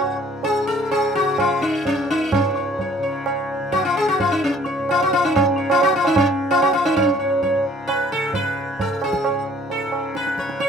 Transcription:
Already playing: C#2 C#3 F#4 C#5
0.01 G#2
0.43 G#4, tabla tin
0.62 C#3
0.67 A4
0.91 G#4, tabla na
1.15 F#4
1.21 C#3
1.38 F4, tabla na, tabla ge
1.62 D#4, tabla te
1.82 C#2, tabla tin, tabla ge
1.87 C#4
2.10 D#4
2.32 C#4, tabla na, tabla ge
2.40 G#2
2.57 C#5
2.79 C#5, tabla tin, tabla ge
2.99 C#3
3.03 C#5
3.26 C#5, tabla na
3.60 C#3
3.72 F#4, tabla tin, tabla ge
3.85 F4
3.97 G#4
4.08 F#4
4.18 C#2 F4, tabla tin, tabla ge
4.32 D#4
4.44 C#4
4.66 C#5, tabla te
4.78 G#2
4.89 F4, tabla na
5.01 F#4, tabla na
5.13 F4, tabla te
5.25 D#4, tabla na
5.36 C#3 C#4, tabla na, tabla ge
5.58 C#5
5.70 F4, tabla na
5.82 F#4, tabla na
5.93 C#3 F4, tabla te
6.05 D#4, tabla na
6.16 C#4, tabla na, tabla ge
6.51 F4, tabla na
6.55 C#2
6.62 F#4, tabla na
6.73 F4, tabla te
6.85 D#4, tabla na
6.96 G#2 C#4 C#5, tabla na, tabla ge
7.20 C#5
7.42 C#5, tabla tin, tabla ge
7.57 C#3
7.87 B4, tabla na
8.12 C#3 A4
8.33 B4, tabla tin, tabla ge
8.72 C#2
8.80 A4, tabla tin, tabla ge
9.02 G#4, tabla na
9.13 tabla ke
9.24 G#2 C#5, tabla na
9.70 A4, tabla tin
9.87 C#3
9.92 tabla na
10.15 B4, tabla te
10.27 tabla te
10.38 C#5, tabla ke
10.45 C#3
10.49 tabla te
10.60 C#5, tabla te

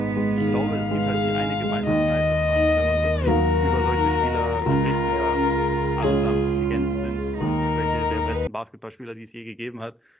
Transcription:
Already playing: G#1 G#2 G#3 B3 D#4 G#4 B4
0.15 G#3 D#5
0.39 D#3 G#4 F5
0.64 D#4 D#5
0.89 G#3 B4
1.13 G#4
1.38 D#4 G#5
1.62 G#3 D#5
1.86 D#2 D#4 D#5
2.33 D#5
2.56 D#4
2.80 A#4
3.03 A#4
3.26 F#3 D#4 F#4 A#4 F5
3.50 A#4
3.74 F#4
3.97 D#4
4.21 D#5
4.44 A#4
4.64 C#2 C#4 F4 A#4
5.11 C#5
5.34 C#4
5.57 G#4
5.80 G#4
6.02 G#3 C#4 F4 G#4 C#5
6.25 G#4
6.48 F4
6.71 C#4
6.94 C#5
7.18 G#4
7.40 D#2 D#4 A#4
7.87 D#5
8.11 D#4
8.33 A#4 B4

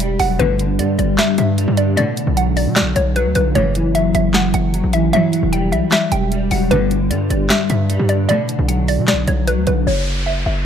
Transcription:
Already playing: E1 G5
0.00 G3, closed hi-hat
0.19 E1 F#3 F#5, open hi-hat
0.39 G1 G2 A2 B2 D3 B4, closed hi-hat
0.59 D3, closed hi-hat
0.79 G2 G3 D5, closed hi-hat
0.99 G1 D5, closed hi-hat
1.18 E5, snare, clap, closed hi-hat
1.38 G2 E5, closed hi-hat
1.58 G3, closed hi-hat
1.68 G2
1.77 D3 D5, closed hi-hat
1.97 A2 B2 D3 D5, closed hi-hat
2.17 D3, closed hi-hat
2.27 B1
2.37 F#3 F#5, closed hi-hat
2.57 D5, open hi-hat
2.67 B2
2.76 D5, snare, clap, closed hi-hat
2.81 B1
2.96 B1 C#5, closed hi-hat
3.16 F#3 B4, closed hi-hat
3.26 D2
3.35 B1 D3 B4, closed hi-hat
3.55 F#1 F#2 A2 C#3 E3 C#5, closed hi-hat
3.75 E3, closed hi-hat
3.95 F#3 E5, closed hi-hat
4.15 F#1 E5, closed hi-hat
4.34 F#5, snare, clap, closed hi-hat
4.54 F#1 F#5, closed hi-hat
4.74 F#3, closed hi-hat
4.84 A1
4.93 E3 E5, closed hi-hat
5.13 G2 B2 E3 F#3 E5, closed hi-hat
5.33 F#3, closed hi-hat
5.43 E1
5.53 G3 G5, closed hi-hat
5.72 B1 E5, closed hi-hat
5.92 E5, snare, clap, closed hi-hat
6.12 E1 G5, closed hi-hat
6.32 G3, closed hi-hat
6.51 E1 F#3 F#5, open hi-hat
6.71 G1 G2 A2 B2 D3 B4, closed hi-hat
6.91 D3, closed hi-hat
7.11 G2 G3 D5, closed hi-hat
7.30 G1 D5, closed hi-hat
7.50 E5, snare, clap, closed hi-hat
7.70 G2 E5, closed hi-hat
7.90 G3, closed hi-hat
7.99 G2
8.09 D3 D5, closed hi-hat
8.29 A2 B2 D3 D5, closed hi-hat
8.49 D3, closed hi-hat
8.59 B1
8.68 F#3 F#5, closed hi-hat
8.88 D5, open hi-hat
8.98 B2
9.08 D5, snare, clap, closed hi-hat
9.13 B1
9.28 B1 C#5, closed hi-hat
9.47 F#3 B4, closed hi-hat
9.57 D2
9.67 B1 D3 B4, closed hi-hat
9.87 F#1 C#5, downlifter
10.26 E5
10.46 F#1 E5

